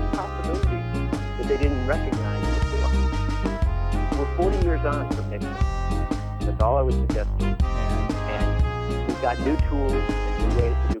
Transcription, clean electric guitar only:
0.44 G#3 D#4 F4
0.94 G#3 C#4 F4
1.44 G#3 C#4 F4
1.93 G#3 D#4 F4
2.42 G#3 D#4 F4
2.93 G3 A#3 E4
3.43 G3 A#3 E4
3.93 G#3 D#4 F4
4.42 G#3 D#4 F4
4.91 G#3 C#4 F4
5.41 G#3 C#4 F4
5.90 G#3 D#4 F4
6.40 G#3 D#4 F4
6.90 G3 A#3 E4
7.40 G3 A#3 E4
7.90 G#3 D#4 F4
8.40 G#3 D#4 F4
8.89 G#3 C#4 F4
9.39 G#3 C#4 F4
9.90 G#3 D#4 F4
10.38 G#3 D#4 F4
10.89 G3 A#3 E4

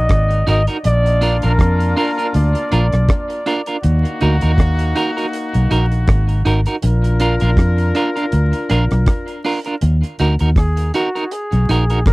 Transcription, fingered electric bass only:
0.10 G#1
0.48 G#1
0.85 A#1
1.44 A#1
1.59 F2
2.35 D2
2.73 A#1
2.93 B1
3.84 D#2
4.22 D2
4.43 D#2
5.55 B1
5.71 A#1
6.08 G#1
6.46 G#1
6.84 A#1
7.42 A#1
7.57 F2
8.33 D2
8.71 A#1
8.91 B1
9.83 D#2
10.20 D2
10.41 D#2
11.53 B1
11.69 A#1
12.06 G#1

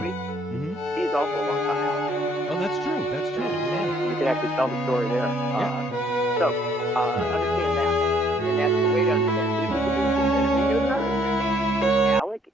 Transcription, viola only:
Already playing: B4
0.28 A4
0.75 A4
1.20 G#4
2.08 F#4
3.40 F4
4.25 D#4
4.67 B3
5.94 B4
6.36 A4
7.19 G#4
8.42 F#4
9.28 E4
9.71 C#4
10.97 E4
11.82 C#5

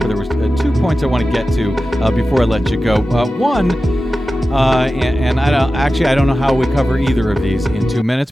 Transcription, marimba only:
0.01 B3 E4 F#4 G#4
0.31 B3 D#4 E4 G#4
0.75 B3 D#4 E4 G#4
1.18 B3 D#4 E4 G#4
1.48 B3 C#4 E4 G#4
1.92 B3 C#4 E4 G#4
2.36 B3 C#4 E4 G#4
2.65 B3 D#4 F#4 A#4
3.10 B3 D#4 F#4 A#4
3.54 B3 D#4 F#4 A#4
3.83 B3 E4 F#4 G#4
4.28 B3 E4 F#4 G#4
4.72 B3 E4 F#4 G#4
5.01 B3 D#4 E4 G#4
5.45 B3 D#4 E4 G#4
5.89 B3 D#4 E4 G#4
6.18 B3 C#4 E4 G#4
6.63 B3 C#4 E4 G#4
7.07 B3 C#4 E4 G#4
7.36 B3 D#4 F#4 A#4
7.81 B3 D#4 F#4 A#4

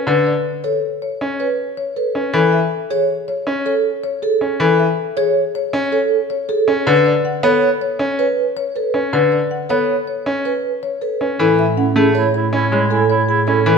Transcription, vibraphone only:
0.64 C#5
1.40 B4
1.97 B4
2.91 C#5
3.66 A4
4.23 A4
5.17 C#5
5.92 A4
6.49 A4
7.43 C#5
8.19 B4
8.76 B4
9.70 C#5
10.45 B4
11.02 B4
11.77 C#4
12.15 C#5
12.90 A4
13.47 A4

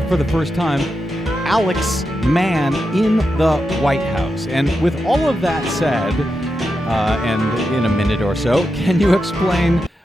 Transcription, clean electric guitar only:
0.12 A2 F#3
0.29 A2 E3
0.61 A2 E3
0.78 A2 E3
1.09 A2 E3
1.26 A2 E3
1.57 A2 E3
1.74 A2 F#3
2.07 A2 F#3
2.24 A2 E3
2.55 A2 E3
2.73 A2 E3
3.04 A2 E3
3.22 A2 E3
3.52 A2 E3
3.69 A2 F#3
3.99 A2 F#3
4.17 A2 E3
4.48 A2 E3
4.66 A2 E3
4.96 A2 E3
5.13 E2 B2
5.45 E2 B2
5.62 E2 C#3
5.92 E2 C#3
6.10 E2 B2
6.42 E2 B2
6.59 E2 B2
6.91 E2 B2
7.07 D3 A3
7.40 D3 A3
7.57 D3 B3
7.88 D3 B3
8.05 D3 A3
8.36 D3 A3
8.53 D3 A3
8.84 D3 A3
9.01 A2 E3
9.32 A2 E3
9.49 A2 F#3
9.82 A2 F#3

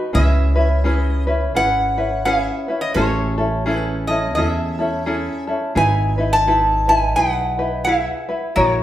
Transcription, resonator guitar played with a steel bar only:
0.15 E5
0.87 D#5
1.56 F#5
2.25 F5
2.42 E5
2.81 D#5
2.94 C#5
3.75 B4
4.07 D#5
4.35 D#5
4.46 E5
5.77 G#5
6.33 A5
6.89 G#5
7.16 F#5
7.85 E5
8.56 C#5

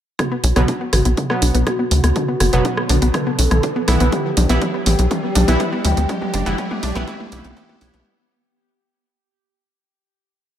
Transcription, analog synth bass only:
0.44 B1
0.56 B1
0.93 A1
1.05 B1
1.42 B1
1.55 B1
1.91 D2
2.04 D2
2.40 F#1
2.53 F#1
2.89 B1
3.02 B1
3.39 B1
3.51 B1
3.88 B1
4.00 B1
4.37 B1
4.50 B1
4.86 A1
4.99 B1
5.36 B1
5.48 B1
5.85 D2
5.97 D2
6.34 F#1
6.46 F#1
6.83 B1
6.96 B1
7.32 B1
7.45 B1
7.81 B1
7.94 B1

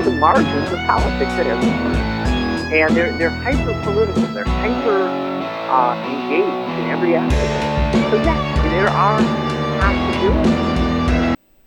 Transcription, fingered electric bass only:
0.04 E1
0.36 F#1
0.67 E1
0.98 B1
1.61 E1
1.93 A1
2.25 E1
2.57 E1
2.88 E1
3.21 E1
3.52 E1
3.84 E1
4.46 B1
7.30 D2
7.61 D2
7.93 D2
8.24 D2
8.56 D2
8.88 D2
9.19 D#2
9.81 E1
10.13 E1
10.44 E1
10.76 E1
11.07 E1

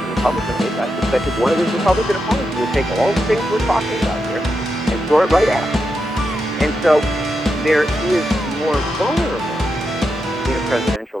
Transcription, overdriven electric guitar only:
Already playing: E3 B3 E4
0.00 G3
0.14 E3 G3 B3
0.19 E4
0.39 G3 B3 E4
0.59 E3 G3 B3 E4
0.80 E3 G3 B3 E4
1.02 E3 G3 B3 E4
1.23 G3 B3 E4
1.28 E3
1.45 E3 G3 B3 E4
1.66 B3 E4
1.70 G3
1.87 E2 B2 E3
2.30 E2 B2 E3
2.52 E2 B2 E3
2.74 E2 B2 E3
3.16 E2 B2 E3
3.36 E2 B2 E3
3.59 E2 B2 E3
4.01 E2 B2 E3
4.23 E2 B2 E3
4.44 E2 B2 E3
4.87 E2 B2 E3
5.08 D3 A3 D4
5.31 D3 A3 D4
5.74 D3 A3 D4
5.97 D3 A3 D4
6.17 D3 A3 D4
6.59 D3 A3 D4
6.83 D3 A3 D4
7.03 D3 A3 D4
7.46 D3 A3 D4
7.67 D3 A3 D4
7.89 D3 A3 D4
8.31 D3 A3 D4
8.53 D3 A3 D4
8.76 E2 B2 E3
9.18 E2 B2 E3
9.39 E2 B2 E3
9.60 E2 B2 E3
10.03 E2 B2 E3
10.24 E2 B2 E3
10.45 E2 B2 E3
10.88 E2 B2 E3

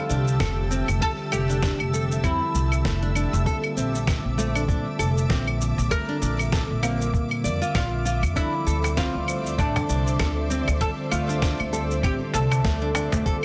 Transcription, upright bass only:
0.10 C2
0.40 F1
0.88 F1
1.32 F1
1.80 F1
2.24 F2
2.54 C2
2.85 F1
3.33 F1
3.77 A#1
4.25 A#1
4.68 A#2
4.99 F1
5.30 A#1
5.78 A#1
6.22 A#1
6.70 A#1
7.14 A#2
7.44 F2
7.75 A#1
8.23 F2
8.67 D2
9.15 D2
9.58 A1
9.89 C2
10.19 D2
10.68 D2
11.12 D2
11.60 D2
12.03 A1
12.34 C2
12.65 D2
13.13 D2

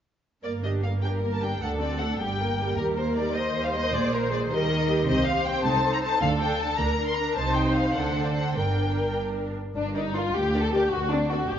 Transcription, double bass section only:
0.44 G1
1.61 D2
2.20 G1
2.78 D#2
3.93 A#1
4.51 D#2
5.08 C2
5.65 C2
6.22 D2
6.78 D2
7.36 C2
7.96 D2
8.56 G1
9.75 G1
10.34 D2
10.92 D2
11.50 G1

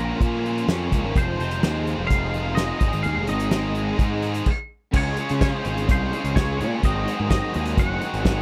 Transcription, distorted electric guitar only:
Already playing: F3 A#3 C#4 F4
0.20 A#2 F3 A#3 C#4 F4
0.45 A#3 C#4 F4
0.70 F3 A#3 C#4 F4
0.92 A#3 C#4 F4
1.15 F3 G#3 C4 F4
1.63 F3 G#3 C4 F4
2.12 F3 G#3 C4 F4
2.36 G#3 C4 F4
2.59 F3 G#3 C4 F4
2.83 G#2 D#3 G#3 C4 D#4
3.07 G#2 D#3 G#3 C4 D#4
3.53 D#3 G#3 C4 D#4
3.99 G#2 D#3 G#3 C4 D#4
4.24 G#3 C4 D#4
4.94 C#3 G#3 C#4 F4
5.18 C#3 G#3 C#4 F4
5.41 C#3 G#3 C#4 F4
5.64 C#3 G#3 C#4 F4
5.89 C#3 G#3 C#4 F4
6.13 C#3 G#3 C#4 F4
6.37 C#3 G#3 C#4 F4
6.60 C#3 G#3 C#4 F4
6.84 G#2 D#3 G#3 C4 D#4
7.07 G#2 D#3 G#3 C4 D#4
7.31 G#2 D#3 G#3 C4 D#4
7.55 G#2 D#3 G#3 C4 D#4
7.77 G#2 D#3 G#3 C4 D#4
8.01 G#2 D#3 G#3 C4 D#4
8.24 G#2 D#3 G#3 C4 D#4

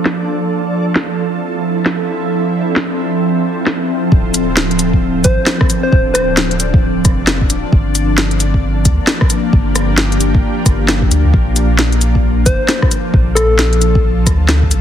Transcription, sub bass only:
4.12 D1
5.25 A1
5.92 D1
7.05 F1
7.50 D1
7.72 G1
8.85 D2
9.53 G1
10.66 G1
11.10 D2
11.24 D2
11.34 A#1
12.47 F1
13.14 A#1
14.27 D2
14.72 A#1

